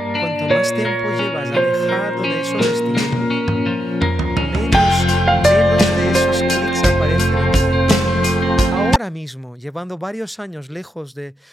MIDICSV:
0, 0, Header, 1, 7, 480
1, 0, Start_track
1, 0, Key_signature, -1, "major"
1, 0, Tempo, 703400
1, 339, Time_signature, 6, 3, 24, 8
1, 6114, End_track
2, 0, Start_track
2, 0, Title_t, "Grand piano"
2, 0, Program_c, 0, 0
2, 0, Note_on_c, 0, 74, 66
2, 346, Note_on_c, 0, 73, 70
2, 368, Note_off_c, 0, 74, 0
2, 1068, Note_on_c, 0, 72, 69
2, 1078, Note_off_c, 0, 73, 0
2, 1752, Note_off_c, 0, 72, 0
2, 1776, Note_on_c, 0, 70, 59
2, 2713, Note_off_c, 0, 70, 0
2, 3239, Note_on_c, 0, 79, 98
2, 3600, Note_on_c, 0, 77, 77
2, 3605, Note_off_c, 0, 79, 0
2, 3634, Note_off_c, 0, 77, 0
2, 3717, Note_on_c, 0, 74, 111
2, 4196, Note_on_c, 0, 72, 85
2, 4209, Note_off_c, 0, 74, 0
2, 4657, Note_off_c, 0, 72, 0
2, 4667, Note_on_c, 0, 72, 75
2, 5595, Note_off_c, 0, 72, 0
2, 6114, End_track
3, 0, Start_track
3, 0, Title_t, "Tonewheel organ"
3, 0, Program_c, 1, 16
3, 3223, Note_on_c, 1, 65, 60
3, 3223, Note_on_c, 1, 79, 67
3, 3224, Note_on_c, 1, 69, 51
3, 3228, Note_on_c, 1, 72, 53
3, 6072, Note_off_c, 1, 69, 0
3, 6074, Note_off_c, 1, 72, 0
3, 6114, Note_off_c, 1, 65, 0
3, 6114, Note_off_c, 1, 79, 0
3, 6114, End_track
4, 0, Start_track
4, 0, Title_t, "Clean electric guitar"
4, 0, Program_c, 2, 27
4, 0, Note_on_c, 2, 43, 57
4, 0, Note_on_c, 2, 55, 43
4, 0, Note_on_c, 2, 58, 42
4, 0, Note_on_c, 2, 62, 51
4, 95, Note_off_c, 2, 62, 0
4, 103, Note_on_c, 2, 62, 46
4, 340, Note_off_c, 2, 43, 0
4, 340, Note_on_c, 2, 46, 61
4, 388, Note_off_c, 2, 55, 0
4, 388, Note_off_c, 2, 62, 0
4, 578, Note_off_c, 2, 58, 0
4, 580, Note_on_c, 2, 58, 40
4, 814, Note_on_c, 2, 61, 52
4, 1054, Note_on_c, 2, 53, 46
4, 1280, Note_off_c, 2, 58, 0
4, 1288, Note_on_c, 2, 58, 40
4, 1521, Note_off_c, 2, 61, 0
4, 1529, Note_on_c, 2, 61, 49
4, 1758, Note_off_c, 2, 46, 0
4, 1767, Note_on_c, 2, 46, 57
4, 2005, Note_off_c, 2, 58, 0
4, 2013, Note_on_c, 2, 58, 40
4, 2247, Note_off_c, 2, 61, 0
4, 2256, Note_on_c, 2, 61, 46
4, 2496, Note_off_c, 2, 53, 0
4, 2499, Note_on_c, 2, 53, 41
4, 2730, Note_off_c, 2, 58, 0
4, 2738, Note_on_c, 2, 58, 38
4, 2975, Note_off_c, 2, 61, 0
4, 2983, Note_on_c, 2, 61, 43
4, 3220, Note_off_c, 2, 46, 0
4, 3225, Note_off_c, 2, 53, 0
4, 3225, Note_on_c, 2, 53, 73
4, 3271, Note_off_c, 2, 58, 0
4, 3273, Note_off_c, 2, 61, 0
4, 3346, Note_on_c, 2, 60, 57
4, 3470, Note_on_c, 2, 65, 51
4, 3585, Note_off_c, 2, 60, 0
4, 3593, Note_on_c, 2, 60, 53
4, 3709, Note_off_c, 2, 65, 0
4, 3712, Note_on_c, 2, 65, 55
4, 3818, Note_off_c, 2, 60, 0
4, 3826, Note_on_c, 2, 60, 51
4, 3945, Note_off_c, 2, 53, 0
4, 3948, Note_on_c, 2, 53, 74
4, 4065, Note_off_c, 2, 60, 0
4, 4073, Note_on_c, 2, 60, 54
4, 4190, Note_off_c, 2, 65, 0
4, 4193, Note_on_c, 2, 65, 56
4, 4307, Note_off_c, 2, 60, 0
4, 4315, Note_on_c, 2, 60, 57
4, 4433, Note_off_c, 2, 65, 0
4, 4436, Note_on_c, 2, 65, 57
4, 4546, Note_off_c, 2, 60, 0
4, 4554, Note_on_c, 2, 60, 55
4, 4672, Note_off_c, 2, 53, 0
4, 4675, Note_on_c, 2, 53, 73
4, 4783, Note_off_c, 2, 60, 0
4, 4791, Note_on_c, 2, 60, 57
4, 4906, Note_off_c, 2, 65, 0
4, 4909, Note_on_c, 2, 65, 50
4, 5021, Note_off_c, 2, 60, 0
4, 5029, Note_on_c, 2, 60, 55
4, 5147, Note_off_c, 2, 65, 0
4, 5149, Note_on_c, 2, 65, 62
4, 5264, Note_off_c, 2, 60, 0
4, 5272, Note_on_c, 2, 60, 54
4, 5388, Note_off_c, 2, 53, 0
4, 5391, Note_on_c, 2, 53, 74
4, 5501, Note_off_c, 2, 60, 0
4, 5509, Note_on_c, 2, 60, 61
4, 5620, Note_off_c, 2, 65, 0
4, 5623, Note_on_c, 2, 65, 57
4, 5739, Note_off_c, 2, 60, 0
4, 5748, Note_on_c, 2, 60, 65
4, 5863, Note_off_c, 2, 65, 0
4, 5866, Note_on_c, 2, 65, 55
4, 5975, Note_off_c, 2, 60, 0
4, 5983, Note_on_c, 2, 60, 57
4, 6114, Note_off_c, 2, 53, 0
4, 6114, Note_off_c, 2, 60, 0
4, 6114, Note_off_c, 2, 65, 0
4, 6114, End_track
5, 0, Start_track
5, 0, Title_t, "Steel-string acoustic guitar"
5, 0, Program_c, 3, 25
5, 3220, Note_on_c, 3, 57, 70
5, 3458, Note_off_c, 3, 57, 0
5, 3467, Note_on_c, 3, 57, 52
5, 3709, Note_on_c, 3, 60, 50
5, 3937, Note_off_c, 3, 57, 0
5, 3945, Note_on_c, 3, 57, 67
5, 4189, Note_on_c, 3, 67, 58
5, 4418, Note_off_c, 3, 60, 0
5, 4426, Note_on_c, 3, 60, 53
5, 4654, Note_off_c, 3, 57, 0
5, 4663, Note_on_c, 3, 57, 73
5, 4892, Note_off_c, 3, 57, 0
5, 4900, Note_on_c, 3, 57, 60
5, 5127, Note_off_c, 3, 60, 0
5, 5135, Note_on_c, 3, 60, 52
5, 5371, Note_off_c, 3, 57, 0
5, 5379, Note_on_c, 3, 57, 70
5, 5615, Note_off_c, 3, 67, 0
5, 5617, Note_on_c, 3, 67, 63
5, 5846, Note_off_c, 3, 60, 0
5, 5854, Note_on_c, 3, 60, 62
5, 6089, Note_on_c, 3, 53, 75
5, 6114, Note_off_c, 3, 53, 0
5, 6114, Note_off_c, 3, 57, 0
5, 6114, Note_off_c, 3, 60, 0
5, 6114, Note_off_c, 3, 67, 0
5, 6114, End_track
6, 0, Start_track
6, 0, Title_t, "Fingered electric bass"
6, 0, Program_c, 4, 33
6, 3222, Note_on_c, 4, 29, 99
6, 3680, Note_off_c, 4, 29, 0
6, 3704, Note_on_c, 4, 29, 77
6, 4640, Note_off_c, 4, 29, 0
6, 4667, Note_on_c, 4, 29, 109
6, 5118, Note_off_c, 4, 29, 0
6, 5142, Note_on_c, 4, 29, 82
6, 6070, Note_off_c, 4, 29, 0
6, 6114, End_track
7, 0, Start_track
7, 0, Title_t, "Drums"
7, 1781, Note_on_c, 9, 38, 39
7, 1850, Note_off_c, 9, 38, 0
7, 2025, Note_on_c, 9, 38, 45
7, 2093, Note_off_c, 9, 38, 0
7, 2133, Note_on_c, 9, 48, 44
7, 2201, Note_off_c, 9, 48, 0
7, 2374, Note_on_c, 9, 47, 49
7, 2442, Note_off_c, 9, 47, 0
7, 2741, Note_on_c, 9, 45, 64
7, 2809, Note_off_c, 9, 45, 0
7, 2861, Note_on_c, 9, 43, 59
7, 2929, Note_off_c, 9, 43, 0
7, 2980, Note_on_c, 9, 43, 72
7, 3048, Note_off_c, 9, 43, 0
7, 3103, Note_on_c, 9, 43, 59
7, 3171, Note_off_c, 9, 43, 0
7, 3225, Note_on_c, 9, 36, 98
7, 3225, Note_on_c, 9, 49, 88
7, 3293, Note_off_c, 9, 36, 0
7, 3293, Note_off_c, 9, 49, 0
7, 3470, Note_on_c, 9, 42, 42
7, 3539, Note_off_c, 9, 42, 0
7, 3714, Note_on_c, 9, 42, 58
7, 3782, Note_off_c, 9, 42, 0
7, 3954, Note_on_c, 9, 42, 80
7, 3962, Note_on_c, 9, 38, 106
7, 4022, Note_off_c, 9, 42, 0
7, 4030, Note_off_c, 9, 38, 0
7, 4197, Note_on_c, 9, 42, 57
7, 4265, Note_off_c, 9, 42, 0
7, 4434, Note_on_c, 9, 42, 78
7, 4503, Note_off_c, 9, 42, 0
7, 4669, Note_on_c, 9, 36, 101
7, 4669, Note_on_c, 9, 42, 87
7, 4737, Note_off_c, 9, 36, 0
7, 4738, Note_off_c, 9, 42, 0
7, 4911, Note_on_c, 9, 42, 43
7, 4979, Note_off_c, 9, 42, 0
7, 5145, Note_on_c, 9, 36, 83
7, 5153, Note_on_c, 9, 42, 60
7, 5213, Note_off_c, 9, 36, 0
7, 5221, Note_off_c, 9, 42, 0
7, 5387, Note_on_c, 9, 42, 84
7, 5396, Note_on_c, 9, 38, 109
7, 5456, Note_off_c, 9, 42, 0
7, 5464, Note_off_c, 9, 38, 0
7, 5626, Note_on_c, 9, 42, 57
7, 5694, Note_off_c, 9, 42, 0
7, 5859, Note_on_c, 9, 36, 93
7, 5862, Note_on_c, 9, 42, 79
7, 5928, Note_off_c, 9, 36, 0
7, 5931, Note_off_c, 9, 42, 0
7, 6114, End_track
0, 0, End_of_file